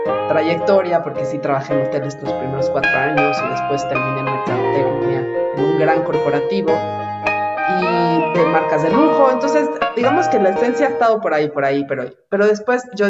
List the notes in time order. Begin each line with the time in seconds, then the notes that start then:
0.05 G#1 D#4 G#4 C5 D#5
0.09 G#4
0.37 D#4 G#4 D#5
0.60 D#4 G#4 C5 D#5
1.14 D#2 D#4 G#4 C5 D#5
1.46 D#4 G#4 D#5
1.70 D#4 G#4 C5 D#5
2.02 D#4 G#4 D#5
2.25 F2 D#4 F4 G#4 C5
2.58 D#4 F4 C5
2.81 D#4 F4 G#4 C5 G#5
2.85 F5
3.14 D#4 F4 C5 G5
3.18 D#5
3.37 C2 C5 F5
3.68 D#4 F4 C5
3.91 D#4 F4 G#4 C5 D#5
3.96 C5
4.27 G#4 C5
4.47 A#1 D4 F4 G4 A#4 C5
4.79 D4 F4 C5
4.92 F4
5.02 D4 F4 A#4 C5
5.34 D4 F4 C5
5.57 F2 G4
5.89 D4 F4 G#4 C5
6.12 D4 F4 A#4 C5
6.67 G#1 D#4 G#4 A#4 D#5
6.99 D#4 G#4 D#5
7.22 D#4 G#4 A#4 D#5
7.27 D#5 G#5
7.55 D#4 G#4 D#5 G5
7.79 D#2 A#4 F5
8.10 D#4 G#4 D#5
8.25 D#5
8.33 D#4 G#4 A#4 C5 D#5
8.38 A#4 D#5
8.88 D#2 D#4 G4 A#4 C#5
8.93 A#4 D#5
9.22 D#4 A#4 C#5
9.44 D#4 G4 A#4 C#5
9.78 D#4 A#4 C#5
9.82 F5
10.00 A#1 D#5 G5
10.32 F2 D#4 A#4 C#5
10.56 D#2 D#4 G4 A#4 C#5
10.88 C#2